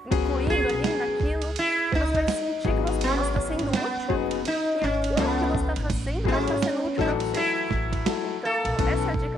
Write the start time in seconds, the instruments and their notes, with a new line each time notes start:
0.11 upright bass C#2, grand piano F#3 B3 C#4 G#4, kick, ride
0.47 sitar G#4, kick
0.70 upright bass B1, ride
0.84 snare, hi-hat pedal, ride
1.06 muted upright bass stroke
1.20 upright bass C#2, kick, snare
1.42 ride
1.56 sitar E4, ride
1.93 upright bass C#2, sitar D#4, kick, snare
2.14 kick, ride
2.28 snare, hi-hat pedal, ride
2.64 upright bass G#1, grand piano F#3 B3 D#4 G#4, kick
2.87 ride
3.01 sitar C#4, ride
3.36 kick
3.59 upright bass G#1, ride
3.73 sitar B3, snare, hi-hat pedal, ride
3.95 muted upright bass stroke
4.08 upright bass F#1, grand piano F#3 B3 D#4 G#4, kick
4.31 ride
4.45 sitar D#4, ride
4.82 upright bass G#1, sitar C#4, snare
5.04 ride
5.17 upright bass C#2, grand piano F3 B3 C#4 A4, sitar B3, snare, hi-hat pedal, ride
5.55 kick
5.76 upright bass G#1, ride
5.90 upright bass A1, kick, ride
6.25 grand piano F#3 A3 E4 G#4, sitar C#4, kick
6.48 upright bass G#1, ride
6.62 snare, hi-hat pedal, ride
6.82 sitar B3, muted upright bass stroke
6.97 upright bass A1, grand piano E3 F#3 A3 A4, sitar D#4, kick, snare
7.20 ride
7.35 sitar E4, ride
7.71 upright bass A1, kick, snare
7.93 kick, ride
8.06 grand piano F#3 A3 E4 A4, snare, hi-hat pedal, ride
8.45 sitar A4
8.65 upright bass A#1, ride
8.78 upright bass B1, grand piano E3 B3 C#4 A4, kick, ride
9.14 kick